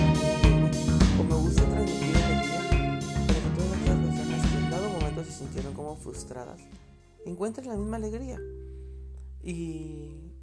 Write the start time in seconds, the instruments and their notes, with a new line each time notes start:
Already playing: tonewheel organ C#3 F#3 A#3 D#4, tine electric piano D#3 A#3 C#4 F#4, string section D#4 D#5
0.15 open hi-hat, low conga
0.43 slap bass D#3, kick, closed hi-hat, muted conga
0.72 open hi-hat, muted conga, low conga
0.88 slap bass D#2
1.01 slap bass F#2, kick, snare, clap, closed hi-hat, high conga
1.15 high conga
1.30 slap bass C2, open hi-hat
1.56 slap bass C#2, tonewheel organ C#3 F3 G#3 F4, tine electric piano F3 G#3 C#4 G#4, string section F4 F5, kick, closed hi-hat, muted conga
1.87 open hi-hat, muted conga
2.01 slap bass C#3
2.14 slap bass C#2, kick, snare, clap, closed hi-hat, high conga
2.43 open hi-hat
2.72 slap bass C#3, kick, closed hi-hat, muted conga
3.01 open hi-hat, muted conga, low conga
3.15 slap bass C#2
3.29 kick, snare, clap, closed hi-hat, high conga
3.37 string section F#3 F#4
3.44 slap bass D#2, string section G#3 G#4, high conga
3.51 string section A#3 A#4
3.58 slap bass C#2, string section B3 B4, open hi-hat
3.66 string section C#4 C#5
3.73 slap bass D2, string section D#4 D#5
3.80 string section F4 F5
3.85 slap bass D#2, tonewheel organ C#3 F#3 A#3 D#4, tine electric piano D#3 A#3 C#4 F4, string section F#4 F#5, kick, closed hi-hat, muted conga
3.95 tine electric piano F#4
4.16 open hi-hat, muted conga
4.30 slap bass D#3
4.43 slap bass D#2, kick, snare, clap, closed hi-hat, high conga
4.58 snare
4.71 open hi-hat, low conga
5.01 slap bass D#3, kick, closed hi-hat, muted conga
5.29 open hi-hat, muted conga, low conga
5.45 slap bass D#2
5.58 slap bass F#2, kick, snare, clap, closed hi-hat, high conga
5.73 high conga
5.87 slap bass C2, open hi-hat
6.14 slap bass C#2, tine electric piano F3 G#3 C#4 G#4, tonewheel organ F3 G#3 F4, string section F4 F5, kick, closed hi-hat, muted conga
6.44 open hi-hat, muted conga
6.58 slap bass C#3
6.72 slap bass C#2, kick, snare, clap, closed hi-hat, high conga
7.00 open hi-hat
7.29 kick, closed hi-hat, muted conga
7.44 slap bass G#2
7.58 slap bass G#1, open hi-hat, low conga
7.73 slap bass A#1
7.87 slap bass G#1, tine electric piano F5, kick, clap, high tom, high conga
8.01 high conga
8.15 slap bass B1, tine electric piano C#5, mid tom
8.30 slap bass C2, floor tom